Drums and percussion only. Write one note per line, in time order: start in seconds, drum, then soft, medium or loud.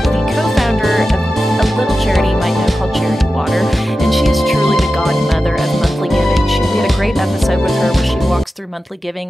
0.05 kick loud
0.05 closed hi-hat medium
0.05 low conga medium
0.29 open hi-hat medium
0.29 muted conga soft
0.29 high conga medium
0.45 high conga medium
0.57 kick loud
0.57 snare loud
0.57 closed hi-hat medium
0.57 tambourine medium
0.71 high conga medium
0.83 open hi-hat medium
0.83 low conga medium
0.98 high conga medium
1.09 kick medium
1.09 closed hi-hat soft
1.09 muted conga soft
1.36 open hi-hat medium
1.36 muted conga soft
1.51 high conga medium
1.62 kick medium
1.62 snare loud
1.62 closed hi-hat medium
1.62 tambourine medium
1.89 open hi-hat medium
1.89 high conga medium
1.89 low conga medium
2.15 kick loud
2.15 closed hi-hat medium
2.15 low conga medium
2.40 open hi-hat medium
2.40 muted conga soft
2.40 high conga medium
2.57 high conga medium
2.68 kick loud
2.68 snare loud
2.68 closed hi-hat medium
2.68 tambourine medium
2.68 muted conga soft
2.83 high conga medium
2.95 open hi-hat medium
2.95 muted conga soft
2.95 low conga medium
3.10 high conga medium
3.20 kick medium
3.20 closed hi-hat medium
3.20 muted conga soft
3.47 open hi-hat medium
3.47 muted conga soft
3.62 high conga medium
3.73 kick medium
3.73 snare loud
3.73 closed hi-hat medium
3.73 tambourine medium
4.00 open hi-hat medium
4.00 muted conga soft
4.00 high conga medium
4.00 low conga medium
4.26 kick medium
4.26 closed hi-hat medium
4.26 muted conga soft
4.26 low conga medium
4.52 open hi-hat medium
4.52 high conga soft
4.68 high conga medium
4.79 kick loud
4.79 snare loud
4.79 closed hi-hat medium
4.79 tambourine medium
4.94 high conga medium
5.05 open hi-hat medium
5.05 low conga medium
5.20 high conga medium
5.31 kick medium
5.31 closed hi-hat medium
5.31 muted conga soft
5.58 open hi-hat medium
5.72 high conga medium
5.84 kick loud
5.84 snare loud
5.84 closed hi-hat medium
5.84 tambourine medium
6.10 open hi-hat medium
6.10 high conga medium
6.10 low conga medium
6.36 kick loud
6.36 closed hi-hat medium
6.36 muted conga soft
6.36 low conga medium
6.62 open hi-hat medium
6.62 muted conga soft
6.62 high conga medium
6.77 high conga medium
6.89 kick loud
6.89 snare loud
6.89 closed hi-hat medium
6.89 tambourine medium
6.89 muted conga soft
7.03 high conga medium
7.15 open hi-hat medium
7.15 low conga medium
7.30 high conga medium
7.41 kick medium
7.41 closed hi-hat medium
7.41 muted conga soft
7.68 open hi-hat medium
7.83 high conga medium
7.94 kick medium
7.94 snare loud
7.94 closed hi-hat medium
7.94 tambourine medium
7.94 muted conga soft
8.21 open hi-hat soft
8.21 muted conga soft
8.21 high conga medium
8.21 low conga medium